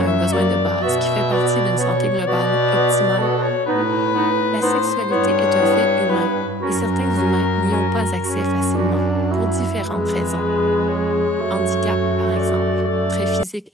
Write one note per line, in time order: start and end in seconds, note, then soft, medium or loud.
0.00 0.65 F#2 medium
0.07 0.34 E5 medium
0.30 0.48 A#3 soft
0.30 0.46 F#4 soft
0.30 0.84 D5 medium
0.82 2.09 B2 medium
0.82 0.99 B3 medium
0.82 0.98 F#4 soft
0.82 1.34 E5 medium
1.30 1.47 B3 soft
1.30 1.46 F#4 soft
1.30 1.79 D5 medium
1.77 1.93 B3 soft
1.77 1.97 F#4 soft
1.77 2.28 C#5 medium
2.26 3.49 B2 medium
2.26 2.42 B3 medium
2.26 2.44 F#4 soft
2.26 3.19 D5 medium
2.74 2.90 B3 medium
2.74 2.90 F#4 medium
3.18 3.35 B3 medium
3.18 3.37 F#4 soft
3.18 3.44 A4 medium
3.42 3.65 C#5 medium
3.66 4.94 A2 medium
3.66 3.82 B3 medium
3.66 3.83 D#4 medium
3.66 4.64 B4 loud
4.14 4.30 B3 medium
4.14 4.31 D#4 medium
4.62 4.78 B3 medium
4.62 4.79 D#4 medium
4.62 5.12 C5 medium
5.11 6.44 G2 medium
5.11 5.27 B3 medium
5.11 5.28 E4 medium
5.11 6.11 C#5 medium
5.59 5.75 B3 medium
5.59 5.77 E4 medium
6.08 6.24 B3 soft
6.08 6.26 E4 soft
6.08 6.47 B4 medium
6.60 8.06 F#2 medium
6.60 6.78 C#4 soft
6.60 6.76 F#4 medium
6.60 9.27 A#4 medium
7.17 7.33 C#4 soft
7.17 7.33 F#4 soft
7.71 7.87 C#4 soft
7.71 7.89 F#4 soft
8.22 9.67 F#2 medium
8.22 8.77 C#4 medium
8.22 8.40 F#4 soft
8.75 9.33 D4 medium
8.75 8.92 F#4 soft
9.29 9.85 E4 soft
9.29 9.45 F#4 soft
9.84 11.36 F2 medium
9.84 11.42 G#3 medium
9.84 11.41 G#4 soft
9.84 10.90 B4 medium
10.88 12.38 C#5 medium
11.39 12.85 F#2 medium
11.39 12.87 A3 soft
11.39 12.85 F#4 soft
12.36 12.84 D5 medium
12.85 13.43 F#2 soft
12.85 13.43 A3 soft
12.85 13.43 A4 soft
12.85 13.43 D5 medium